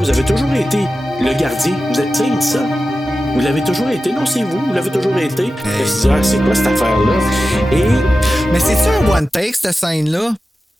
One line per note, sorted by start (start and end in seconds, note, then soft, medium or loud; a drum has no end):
0.09 0.27 C2 soft
0.09 0.17 C3 soft
0.09 0.27 D#4 medium
0.09 0.80 D#4 medium
0.09 5.25 D#5 medium
0.09 5.25 G5 medium
0.09 taiko medium
0.27 0.35 C3 soft
0.27 0.36 G4 soft
0.46 0.53 C3 soft
0.46 0.55 C5 soft
0.64 0.72 C3 medium
0.64 0.83 D#4 soft
0.83 0.90 C3 soft
0.83 1.08 C4 medium
0.83 0.93 G4 soft
1.08 1.33 F4 medium
1.20 1.28 C3 medium
1.20 1.39 D#4 medium
1.20 taiko soft
1.33 1.58 D#4 soft
1.57 1.65 C3 soft
1.57 3.05 D4 medium
1.57 1.75 D#4 soft
1.77 1.84 C3 soft
1.77 1.84 G4 soft
1.95 2.03 C3 soft
1.95 2.02 C5 soft
2.13 2.21 C3 soft
2.13 2.31 D#4 soft
2.32 2.40 C3 soft
2.32 2.40 G4 soft
2.51 2.58 C3 soft
2.51 2.58 C5 soft
2.69 2.77 C3 soft
2.69 2.87 D#4 soft
2.88 2.95 C3 soft
2.88 2.95 G4 soft
3.06 3.24 C2 soft
3.06 3.14 C3 soft
3.06 3.79 D4 medium
3.06 3.24 D#4 soft
3.25 3.32 C3 soft
3.25 3.33 G4 soft
3.44 3.51 C3 soft
3.44 3.51 A#4 soft
3.62 3.70 C3 soft
3.62 3.79 D#4 soft
3.79 3.88 C3 soft
3.79 5.66 C4 soft
3.79 3.87 G4 soft
4.18 4.26 C3 soft
4.18 4.35 D#4 soft
4.55 4.63 C3 soft
4.55 4.72 D#4 soft
4.74 4.81 C3 soft
4.74 4.81 G4 soft
4.92 5.00 C3 soft
4.92 5.00 A#4 soft
5.10 5.18 C3 soft
5.10 5.28 D#4 soft
5.29 5.37 C3 soft
5.29 5.99 D#4 soft
5.29 5.37 G4 soft
5.29 5.99 A#4 medium
5.29 6.00 A#4 soft
5.48 5.56 C3 soft
5.48 5.56 A#4 soft
5.66 5.74 C3 soft
5.66 5.83 D#4 soft
5.85 5.93 C3 soft
5.85 5.93 G4 soft
6.03 6.69 C2 medium
6.03 7.11 C3 medium
6.03 6.30 D#3 medium
6.03 6.12 G3 medium
6.03 6.12 D#4 medium
6.03 7.49 D#4 medium
6.03 6.38 D#4 medium
6.03 6.30 G4 medium
6.03 7.49 C5 medium
6.03 7.50 C5 medium
6.03 taiko medium
6.40 6.48 G3 soft
6.40 6.48 D#4 soft
6.40 6.78 F4 medium
6.77 7.43 C2 medium
6.77 6.86 G3 soft
6.77 7.15 D#4 medium
6.77 6.86 D#4 soft
6.96 taiko low-mid soft
7.15 7.23 G3 medium
7.15 7.23 D#4 medium
7.15 7.51 G4 medium
7.51 8.17 C2 medium
7.51 8.18 C2 medium
7.51 7.79 D#3 medium
7.51 7.60 G3 soft
7.51 8.61 D#4 medium
7.51 7.61 D#4 soft
7.51 7.89 F4 medium
7.51 7.79 G4 medium
7.51 8.61 C5 medium
7.51 taiko medium
7.71 taiko low-mid medium
7.89 7.99 G3 soft
7.89 9.00 D#4 medium
7.89 7.99 D#4 soft
7.89 taiko low-mid medium
8.08 taiko medium
8.26 8.92 C2 medium
8.26 8.35 G3 medium
8.26 8.35 D#4 medium
8.62 8.71 G3 soft
8.62 8.72 D#4 medium
8.62 8.98 G4 medium
8.62 9.00 D#5 medium
8.62 taiko medium
8.99 9.21 G1 medium
8.99 9.21 D3 medium
8.99 9.08 A#3 medium
8.99 9.08 D4 medium
8.99 9.21 D4 medium
8.99 9.21 G4 medium
8.99 9.21 A#4 medium
8.99 9.21 D5 medium
8.99 9.21 D5 loud
8.99 taiko medium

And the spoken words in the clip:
Vous avez toujours été le gardien. Vous êtes, tu sais, il dit ça. Vous l'avez toujours été. Non, c'est vous. Vous l'avez toujours été. Hey. Je me suis dit, ah, c'est quoi cette affaire-là? Et Mais c'est-tu un one take, cette scène-là?